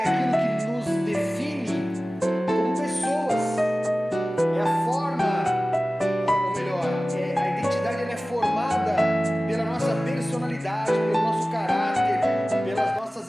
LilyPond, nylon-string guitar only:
\new Staff \with { instrumentName = "Nylon-string guitar" } { \time 4/4 \key d \major \tempo 4 = 111 << { <fis cis' e'>4 r8 <fis e'>4. <fis cis' e'>4 | <c' e' a'>8 <c' e' a'>4. <a dis' g'>4. <g d' fis'>8~ | <g d' fis'>4. <g d' fis'>4. <g d' fis'>4 | <eis b d'>8 <eis b d'>4. <eis b d'>4. <e a cis'>8~ |
<e a cis'>8 <e a cis'>4. <e a cis'>4. r8 | <a d' g'>4 r8 <g b cis'>4 <g b cis'>8 <g b cis'>8 r8 | } \\ { d2 a,2 | fis2 b,2 | e2 b,2 | cis2 gis,2 |
fis,2 cis2 | e2 a,2 | } >> }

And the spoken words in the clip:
é aquilo que nos define como pessoas, é a forma, ou melhor, é, a identidade ela é formada pela nossa personalidade, pelo nosso caráter, pelas nossas